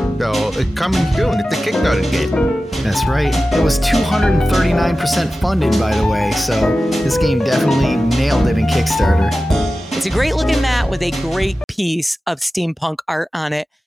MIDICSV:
0, 0, Header, 1, 5, 480
1, 0, Start_track
1, 0, Tempo, 299252
1, 1023, Time_signature, 4, 2, 24, 8
1, 18671, End_track
2, 0, Start_track
2, 0, Title_t, "Upright piano"
2, 0, Program_c, 0, 0
2, 1547, Note_on_c, 0, 78, 74
2, 1817, Note_off_c, 0, 78, 0
2, 1835, Note_on_c, 0, 76, 78
2, 1992, Note_off_c, 0, 76, 0
2, 2042, Note_on_c, 0, 77, 79
2, 2304, Note_off_c, 0, 77, 0
2, 2315, Note_on_c, 0, 75, 72
2, 2472, Note_off_c, 0, 75, 0
2, 2495, Note_on_c, 0, 73, 64
2, 2756, Note_on_c, 0, 54, 61
2, 2762, Note_on_c, 0, 58, 60
2, 2770, Note_off_c, 0, 73, 0
2, 2784, Note_on_c, 0, 62, 58
2, 2787, Note_on_c, 0, 63, 68
2, 2800, Note_on_c, 0, 72, 77
2, 2918, Note_off_c, 0, 54, 0
2, 2922, Note_off_c, 0, 58, 0
2, 2933, Note_off_c, 0, 62, 0
2, 2934, Note_off_c, 0, 63, 0
2, 2954, Note_off_c, 0, 72, 0
2, 2978, Note_on_c, 0, 70, 71
2, 3250, Note_off_c, 0, 70, 0
2, 3268, Note_on_c, 0, 62, 54
2, 3427, Note_off_c, 0, 62, 0
2, 3486, Note_on_c, 0, 66, 71
2, 3710, Note_on_c, 0, 53, 62
2, 3711, Note_on_c, 0, 57, 60
2, 3728, Note_on_c, 0, 60, 57
2, 3734, Note_on_c, 0, 63, 67
2, 3745, Note_off_c, 0, 66, 0
2, 3788, Note_on_c, 0, 70, 90
2, 3874, Note_off_c, 0, 53, 0
2, 3875, Note_off_c, 0, 57, 0
2, 3884, Note_off_c, 0, 60, 0
2, 3886, Note_off_c, 0, 63, 0
2, 3927, Note_off_c, 0, 70, 0
2, 3973, Note_on_c, 0, 69, 78
2, 4130, Note_off_c, 0, 69, 0
2, 4722, Note_on_c, 0, 81, 90
2, 4873, Note_off_c, 0, 81, 0
2, 4884, Note_on_c, 0, 80, 77
2, 5162, Note_off_c, 0, 80, 0
2, 5208, Note_on_c, 0, 78, 76
2, 5356, Note_off_c, 0, 78, 0
2, 5361, Note_on_c, 0, 77, 80
2, 5639, Note_on_c, 0, 56, 70
2, 5640, Note_off_c, 0, 77, 0
2, 5641, Note_on_c, 0, 75, 76
2, 5645, Note_on_c, 0, 60, 63
2, 5654, Note_on_c, 0, 61, 65
2, 5671, Note_on_c, 0, 63, 78
2, 5745, Note_on_c, 0, 72, 50
2, 5788, Note_off_c, 0, 72, 0
2, 5797, Note_off_c, 0, 56, 0
2, 5800, Note_off_c, 0, 60, 0
2, 5805, Note_off_c, 0, 61, 0
2, 5811, Note_off_c, 0, 75, 0
2, 5813, Note_off_c, 0, 63, 0
2, 5821, Note_on_c, 0, 73, 72
2, 6109, Note_off_c, 0, 73, 0
2, 6130, Note_on_c, 0, 77, 86
2, 6296, Note_off_c, 0, 77, 0
2, 6319, Note_on_c, 0, 75, 72
2, 6597, Note_on_c, 0, 78, 94
2, 6599, Note_off_c, 0, 75, 0
2, 6769, Note_off_c, 0, 78, 0
2, 6777, Note_on_c, 0, 55, 58
2, 6779, Note_on_c, 0, 79, 94
2, 6793, Note_on_c, 0, 59, 53
2, 6799, Note_on_c, 0, 62, 52
2, 6809, Note_on_c, 0, 66, 62
2, 7063, Note_on_c, 0, 78, 85
2, 7068, Note_off_c, 0, 79, 0
2, 7241, Note_off_c, 0, 78, 0
2, 7264, Note_on_c, 0, 76, 77
2, 7496, Note_off_c, 0, 55, 0
2, 7504, Note_off_c, 0, 59, 0
2, 7506, Note_off_c, 0, 62, 0
2, 7512, Note_off_c, 0, 66, 0
2, 7548, Note_on_c, 0, 74, 74
2, 7551, Note_off_c, 0, 76, 0
2, 7557, Note_on_c, 0, 55, 65
2, 7564, Note_on_c, 0, 60, 57
2, 7569, Note_on_c, 0, 61, 55
2, 7586, Note_on_c, 0, 65, 74
2, 7716, Note_off_c, 0, 55, 0
2, 7720, Note_off_c, 0, 60, 0
2, 7722, Note_off_c, 0, 61, 0
2, 7724, Note_off_c, 0, 74, 0
2, 7730, Note_off_c, 0, 65, 0
2, 7741, Note_on_c, 0, 73, 66
2, 8029, Note_off_c, 0, 73, 0
2, 8035, Note_on_c, 0, 77, 84
2, 8141, Note_off_c, 0, 77, 0
2, 8984, Note_on_c, 0, 54, 66
2, 9001, Note_on_c, 0, 56, 57
2, 9011, Note_on_c, 0, 64, 74
2, 9015, Note_on_c, 0, 61, 58
2, 9150, Note_off_c, 0, 54, 0
2, 9158, Note_off_c, 0, 56, 0
2, 9163, Note_off_c, 0, 64, 0
2, 9165, Note_off_c, 0, 61, 0
2, 9487, Note_on_c, 0, 80, 84
2, 9654, Note_off_c, 0, 80, 0
2, 9665, Note_on_c, 0, 81, 85
2, 9951, Note_off_c, 0, 81, 0
2, 9958, Note_on_c, 0, 80, 93
2, 10129, Note_off_c, 0, 80, 0
2, 10160, Note_on_c, 0, 78, 72
2, 10439, Note_off_c, 0, 78, 0
2, 10440, Note_on_c, 0, 76, 81
2, 10598, Note_on_c, 0, 52, 63
2, 10610, Note_off_c, 0, 76, 0
2, 10611, Note_on_c, 0, 56, 56
2, 10622, Note_on_c, 0, 75, 83
2, 10625, Note_on_c, 0, 59, 62
2, 10630, Note_on_c, 0, 63, 75
2, 11326, Note_off_c, 0, 52, 0
2, 11333, Note_off_c, 0, 56, 0
2, 11340, Note_off_c, 0, 59, 0
2, 11342, Note_off_c, 0, 63, 0
2, 11344, Note_off_c, 0, 75, 0
2, 11406, Note_on_c, 0, 71, 81
2, 11573, Note_off_c, 0, 71, 0
2, 11588, Note_on_c, 0, 70, 65
2, 11873, Note_off_c, 0, 70, 0
2, 11876, Note_on_c, 0, 73, 82
2, 12043, Note_on_c, 0, 76, 71
2, 12048, Note_off_c, 0, 73, 0
2, 12056, Note_on_c, 0, 56, 61
2, 12059, Note_on_c, 0, 52, 72
2, 12074, Note_on_c, 0, 58, 61
2, 12083, Note_on_c, 0, 63, 70
2, 12318, Note_on_c, 0, 82, 97
2, 12326, Note_off_c, 0, 56, 0
2, 12327, Note_off_c, 0, 52, 0
2, 12335, Note_off_c, 0, 58, 0
2, 12339, Note_off_c, 0, 63, 0
2, 12340, Note_off_c, 0, 76, 0
2, 12534, Note_on_c, 0, 54, 61
2, 12547, Note_on_c, 0, 58, 57
2, 12559, Note_on_c, 0, 61, 61
2, 12571, Note_on_c, 0, 63, 71
2, 12781, Note_off_c, 0, 82, 0
2, 12805, Note_off_c, 0, 54, 0
2, 12811, Note_off_c, 0, 58, 0
2, 12817, Note_off_c, 0, 61, 0
2, 12823, Note_off_c, 0, 63, 0
2, 13319, Note_on_c, 0, 58, 69
2, 13320, Note_on_c, 0, 54, 67
2, 13344, Note_on_c, 0, 61, 62
2, 13351, Note_on_c, 0, 63, 80
2, 13477, Note_off_c, 0, 58, 0
2, 13478, Note_off_c, 0, 54, 0
2, 13490, Note_off_c, 0, 61, 0
2, 13494, Note_off_c, 0, 63, 0
2, 13820, Note_on_c, 0, 77, 74
2, 13981, Note_off_c, 0, 77, 0
2, 13995, Note_on_c, 0, 78, 69
2, 14277, Note_off_c, 0, 78, 0
2, 14278, Note_on_c, 0, 81, 93
2, 14450, Note_off_c, 0, 81, 0
2, 14459, Note_on_c, 0, 54, 60
2, 14464, Note_on_c, 0, 58, 63
2, 14473, Note_on_c, 0, 82, 84
2, 14480, Note_on_c, 0, 61, 60
2, 14485, Note_on_c, 0, 65, 63
2, 14728, Note_off_c, 0, 54, 0
2, 14730, Note_off_c, 0, 58, 0
2, 14738, Note_off_c, 0, 61, 0
2, 14741, Note_off_c, 0, 65, 0
2, 14756, Note_off_c, 0, 82, 0
2, 14783, Note_on_c, 0, 80, 88
2, 14943, Note_off_c, 0, 80, 0
2, 14980, Note_on_c, 0, 79, 73
2, 15229, Note_on_c, 0, 57, 66
2, 15243, Note_on_c, 0, 61, 61
2, 15243, Note_on_c, 0, 63, 60
2, 15251, Note_off_c, 0, 79, 0
2, 15262, Note_on_c, 0, 68, 69
2, 15266, Note_on_c, 0, 77, 81
2, 15393, Note_off_c, 0, 57, 0
2, 15400, Note_off_c, 0, 61, 0
2, 15401, Note_off_c, 0, 63, 0
2, 15410, Note_off_c, 0, 68, 0
2, 15865, Note_off_c, 0, 77, 0
2, 16684, Note_on_c, 0, 60, 54
2, 16698, Note_on_c, 0, 61, 52
2, 16711, Note_on_c, 0, 63, 51
2, 16719, Note_on_c, 0, 68, 58
2, 16728, Note_on_c, 0, 75, 62
2, 16843, Note_off_c, 0, 60, 0
2, 16849, Note_off_c, 0, 61, 0
2, 16856, Note_off_c, 0, 63, 0
2, 16860, Note_off_c, 0, 68, 0
2, 16877, Note_off_c, 0, 75, 0
2, 16905, Note_on_c, 0, 72, 61
2, 17330, Note_off_c, 0, 72, 0
2, 17377, Note_on_c, 0, 73, 57
2, 18088, Note_off_c, 0, 73, 0
2, 18671, End_track
3, 0, Start_track
3, 0, Title_t, "Upright bass"
3, 0, Program_c, 1, 32
3, 59, Note_on_c, 1, 32, 67
3, 787, Note_off_c, 1, 32, 0
3, 1011, Note_on_c, 1, 37, 80
3, 1462, Note_off_c, 1, 37, 0
3, 1488, Note_on_c, 1, 36, 73
3, 1940, Note_off_c, 1, 36, 0
3, 1961, Note_on_c, 1, 44, 65
3, 2880, Note_off_c, 1, 44, 0
3, 2931, Note_on_c, 1, 36, 75
3, 3844, Note_off_c, 1, 36, 0
3, 3892, Note_on_c, 1, 41, 72
3, 4340, Note_off_c, 1, 41, 0
3, 4357, Note_on_c, 1, 36, 70
3, 4811, Note_off_c, 1, 36, 0
3, 4856, Note_on_c, 1, 34, 76
3, 5581, Note_off_c, 1, 34, 0
3, 5636, Note_on_c, 1, 33, 63
3, 5801, Note_off_c, 1, 33, 0
3, 5819, Note_on_c, 1, 29, 72
3, 6262, Note_off_c, 1, 29, 0
3, 6284, Note_on_c, 1, 39, 74
3, 6734, Note_off_c, 1, 39, 0
3, 6778, Note_on_c, 1, 28, 84
3, 7502, Note_off_c, 1, 28, 0
3, 7554, Note_on_c, 1, 38, 65
3, 7720, Note_off_c, 1, 38, 0
3, 7741, Note_on_c, 1, 39, 76
3, 8463, Note_off_c, 1, 39, 0
3, 8692, Note_on_c, 1, 38, 78
3, 9604, Note_off_c, 1, 38, 0
3, 9655, Note_on_c, 1, 33, 71
3, 10566, Note_off_c, 1, 33, 0
3, 10611, Note_on_c, 1, 37, 75
3, 11207, Note_off_c, 1, 37, 0
3, 11240, Note_on_c, 1, 44, 57
3, 11394, Note_off_c, 1, 44, 0
3, 11403, Note_on_c, 1, 49, 67
3, 11556, Note_off_c, 1, 49, 0
3, 11571, Note_on_c, 1, 42, 77
3, 12484, Note_off_c, 1, 42, 0
3, 12531, Note_on_c, 1, 35, 78
3, 13444, Note_off_c, 1, 35, 0
3, 13490, Note_on_c, 1, 39, 84
3, 14219, Note_off_c, 1, 39, 0
3, 14457, Note_on_c, 1, 39, 78
3, 15368, Note_off_c, 1, 39, 0
3, 15416, Note_on_c, 1, 41, 72
3, 16143, Note_off_c, 1, 41, 0
3, 16193, Note_on_c, 1, 35, 68
3, 16361, Note_off_c, 1, 35, 0
3, 16385, Note_on_c, 1, 34, 76
3, 17295, Note_off_c, 1, 34, 0
3, 17355, Note_on_c, 1, 29, 67
3, 18262, Note_off_c, 1, 29, 0
3, 18309, Note_on_c, 1, 34, 70
3, 18671, Note_off_c, 1, 34, 0
3, 18671, End_track
4, 0, Start_track
4, 0, Title_t, "Muted upright bass strokes"
4, 837, Note_on_c, 9, 29, 31
4, 997, Note_off_c, 9, 29, 0
4, 8507, Note_on_c, 9, 29, 35
4, 8667, Note_off_c, 9, 29, 0
4, 14266, Note_on_c, 9, 29, 39
4, 14427, Note_off_c, 9, 29, 0
4, 18671, End_track
5, 0, Start_track
5, 0, Title_t, "Drums"
5, 57, Note_on_c, 9, 36, 26
5, 58, Note_on_c, 9, 25, 43
5, 218, Note_off_c, 9, 36, 0
5, 525, Note_on_c, 9, 44, 51
5, 532, Note_on_c, 9, 38, 52
5, 686, Note_off_c, 9, 44, 0
5, 692, Note_off_c, 9, 38, 0
5, 824, Note_on_c, 9, 38, 30
5, 985, Note_off_c, 9, 38, 0
5, 999, Note_off_c, 9, 25, 0
5, 999, Note_on_c, 9, 25, 46
5, 1009, Note_on_c, 9, 36, 29
5, 1169, Note_off_c, 9, 36, 0
5, 1475, Note_on_c, 9, 44, 49
5, 1482, Note_on_c, 9, 38, 53
5, 1636, Note_off_c, 9, 44, 0
5, 1642, Note_off_c, 9, 38, 0
5, 1783, Note_on_c, 9, 38, 34
5, 1789, Note_on_c, 9, 36, 53
5, 1944, Note_off_c, 9, 38, 0
5, 1949, Note_off_c, 9, 36, 0
5, 1965, Note_off_c, 9, 25, 0
5, 1965, Note_on_c, 9, 25, 38
5, 1969, Note_on_c, 9, 36, 31
5, 2129, Note_off_c, 9, 36, 0
5, 2443, Note_on_c, 9, 44, 49
5, 2449, Note_on_c, 9, 38, 55
5, 2603, Note_off_c, 9, 44, 0
5, 2609, Note_off_c, 9, 38, 0
5, 2749, Note_on_c, 9, 38, 35
5, 2909, Note_off_c, 9, 38, 0
5, 2931, Note_on_c, 9, 36, 29
5, 2932, Note_off_c, 9, 25, 0
5, 2932, Note_on_c, 9, 25, 46
5, 3091, Note_on_c, 9, 38, 26
5, 3092, Note_off_c, 9, 36, 0
5, 3243, Note_off_c, 9, 38, 0
5, 3243, Note_on_c, 9, 38, 42
5, 3398, Note_on_c, 9, 44, 45
5, 3404, Note_off_c, 9, 38, 0
5, 3404, Note_on_c, 9, 38, 48
5, 3558, Note_off_c, 9, 44, 0
5, 3565, Note_off_c, 9, 38, 0
5, 3885, Note_off_c, 9, 25, 0
5, 3885, Note_on_c, 9, 25, 40
5, 3889, Note_on_c, 9, 36, 34
5, 4050, Note_off_c, 9, 36, 0
5, 4364, Note_on_c, 9, 44, 47
5, 4371, Note_on_c, 9, 38, 53
5, 4525, Note_off_c, 9, 44, 0
5, 4531, Note_off_c, 9, 38, 0
5, 4665, Note_on_c, 9, 38, 36
5, 4825, Note_off_c, 9, 38, 0
5, 4854, Note_off_c, 9, 25, 0
5, 4854, Note_on_c, 9, 25, 47
5, 4855, Note_on_c, 9, 36, 33
5, 5015, Note_off_c, 9, 36, 0
5, 5321, Note_on_c, 9, 44, 58
5, 5328, Note_on_c, 9, 38, 58
5, 5482, Note_off_c, 9, 44, 0
5, 5488, Note_off_c, 9, 38, 0
5, 5632, Note_on_c, 9, 38, 37
5, 5792, Note_off_c, 9, 38, 0
5, 5818, Note_on_c, 9, 36, 32
5, 5819, Note_off_c, 9, 25, 0
5, 5819, Note_on_c, 9, 25, 40
5, 5978, Note_off_c, 9, 36, 0
5, 6292, Note_on_c, 9, 44, 55
5, 6298, Note_on_c, 9, 38, 53
5, 6452, Note_off_c, 9, 44, 0
5, 6458, Note_off_c, 9, 38, 0
5, 6600, Note_on_c, 9, 38, 36
5, 6761, Note_off_c, 9, 38, 0
5, 6777, Note_on_c, 9, 36, 28
5, 6786, Note_off_c, 9, 25, 0
5, 6786, Note_on_c, 9, 25, 39
5, 6937, Note_off_c, 9, 36, 0
5, 7252, Note_on_c, 9, 44, 49
5, 7259, Note_on_c, 9, 38, 53
5, 7413, Note_off_c, 9, 44, 0
5, 7419, Note_off_c, 9, 38, 0
5, 7734, Note_on_c, 9, 36, 31
5, 7740, Note_off_c, 9, 25, 0
5, 7740, Note_on_c, 9, 25, 44
5, 7895, Note_off_c, 9, 36, 0
5, 8207, Note_on_c, 9, 44, 51
5, 8213, Note_on_c, 9, 38, 53
5, 8367, Note_off_c, 9, 44, 0
5, 8374, Note_off_c, 9, 38, 0
5, 8519, Note_on_c, 9, 38, 33
5, 8679, Note_off_c, 9, 38, 0
5, 8694, Note_on_c, 9, 36, 32
5, 8702, Note_off_c, 9, 25, 0
5, 8702, Note_on_c, 9, 25, 50
5, 8854, Note_off_c, 9, 36, 0
5, 9167, Note_on_c, 9, 44, 55
5, 9173, Note_on_c, 9, 38, 52
5, 9327, Note_off_c, 9, 44, 0
5, 9334, Note_off_c, 9, 38, 0
5, 9483, Note_on_c, 9, 38, 38
5, 9643, Note_off_c, 9, 38, 0
5, 9654, Note_on_c, 9, 36, 32
5, 9657, Note_off_c, 9, 25, 0
5, 9657, Note_on_c, 9, 25, 41
5, 9814, Note_off_c, 9, 36, 0
5, 10120, Note_on_c, 9, 44, 50
5, 10126, Note_on_c, 9, 38, 57
5, 10280, Note_off_c, 9, 44, 0
5, 10286, Note_off_c, 9, 38, 0
5, 10435, Note_on_c, 9, 38, 37
5, 10596, Note_off_c, 9, 38, 0
5, 10611, Note_off_c, 9, 25, 0
5, 10611, Note_on_c, 9, 25, 52
5, 10611, Note_on_c, 9, 36, 32
5, 10771, Note_off_c, 9, 36, 0
5, 11089, Note_on_c, 9, 44, 61
5, 11096, Note_on_c, 9, 38, 58
5, 11250, Note_off_c, 9, 44, 0
5, 11256, Note_off_c, 9, 38, 0
5, 11570, Note_on_c, 9, 36, 31
5, 11572, Note_off_c, 9, 25, 0
5, 11572, Note_on_c, 9, 25, 45
5, 11731, Note_off_c, 9, 36, 0
5, 12050, Note_on_c, 9, 44, 51
5, 12056, Note_on_c, 9, 38, 54
5, 12210, Note_off_c, 9, 44, 0
5, 12217, Note_off_c, 9, 38, 0
5, 12355, Note_on_c, 9, 38, 41
5, 12516, Note_off_c, 9, 38, 0
5, 12522, Note_off_c, 9, 25, 0
5, 12522, Note_on_c, 9, 25, 49
5, 12528, Note_on_c, 9, 36, 34
5, 12688, Note_off_c, 9, 36, 0
5, 13000, Note_on_c, 9, 44, 51
5, 13006, Note_on_c, 9, 38, 57
5, 13160, Note_off_c, 9, 44, 0
5, 13167, Note_off_c, 9, 38, 0
5, 13307, Note_on_c, 9, 38, 37
5, 13467, Note_off_c, 9, 38, 0
5, 13486, Note_off_c, 9, 25, 0
5, 13486, Note_on_c, 9, 25, 45
5, 13493, Note_on_c, 9, 36, 33
5, 13654, Note_off_c, 9, 36, 0
5, 13967, Note_on_c, 9, 44, 57
5, 13974, Note_on_c, 9, 38, 56
5, 14128, Note_off_c, 9, 44, 0
5, 14134, Note_off_c, 9, 38, 0
5, 14275, Note_on_c, 9, 38, 37
5, 14436, Note_off_c, 9, 38, 0
5, 14457, Note_off_c, 9, 25, 0
5, 14457, Note_on_c, 9, 25, 48
5, 14459, Note_on_c, 9, 36, 32
5, 14619, Note_off_c, 9, 36, 0
5, 14932, Note_on_c, 9, 44, 54
5, 14939, Note_on_c, 9, 38, 56
5, 15093, Note_off_c, 9, 44, 0
5, 15099, Note_off_c, 9, 38, 0
5, 15240, Note_on_c, 9, 51, 72
5, 15244, Note_on_c, 9, 36, 74
5, 15401, Note_off_c, 9, 51, 0
5, 15404, Note_off_c, 9, 36, 0
5, 15423, Note_off_c, 9, 25, 0
5, 15423, Note_on_c, 9, 25, 46
5, 15897, Note_on_c, 9, 44, 46
5, 15904, Note_on_c, 9, 38, 58
5, 16058, Note_off_c, 9, 44, 0
5, 16064, Note_off_c, 9, 38, 0
5, 16203, Note_on_c, 9, 38, 38
5, 16363, Note_off_c, 9, 38, 0
5, 16383, Note_off_c, 9, 25, 0
5, 16383, Note_on_c, 9, 25, 36
5, 16384, Note_on_c, 9, 36, 28
5, 16544, Note_off_c, 9, 36, 0
5, 16867, Note_on_c, 9, 44, 54
5, 16873, Note_on_c, 9, 38, 45
5, 17027, Note_off_c, 9, 44, 0
5, 17034, Note_off_c, 9, 38, 0
5, 17181, Note_on_c, 9, 38, 32
5, 17341, Note_off_c, 9, 38, 0
5, 17351, Note_on_c, 9, 36, 29
5, 17362, Note_off_c, 9, 25, 0
5, 17362, Note_on_c, 9, 25, 44
5, 17511, Note_off_c, 9, 36, 0
5, 17831, Note_on_c, 9, 44, 52
5, 17837, Note_on_c, 9, 38, 50
5, 17991, Note_off_c, 9, 44, 0
5, 17998, Note_off_c, 9, 38, 0
5, 18140, Note_on_c, 9, 38, 32
5, 18300, Note_off_c, 9, 38, 0
5, 18309, Note_on_c, 9, 36, 29
5, 18311, Note_off_c, 9, 25, 0
5, 18311, Note_on_c, 9, 25, 41
5, 18469, Note_off_c, 9, 36, 0
5, 18671, Note_off_c, 9, 25, 0
5, 18671, End_track
0, 0, End_of_file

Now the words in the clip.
So it's coming soon. It's a Kickstarter game. That's right. It was 239% funded, by the way. So this game definitely nailed it in Kickstarter. It's a great looking mat with a great piece of steampunk art on it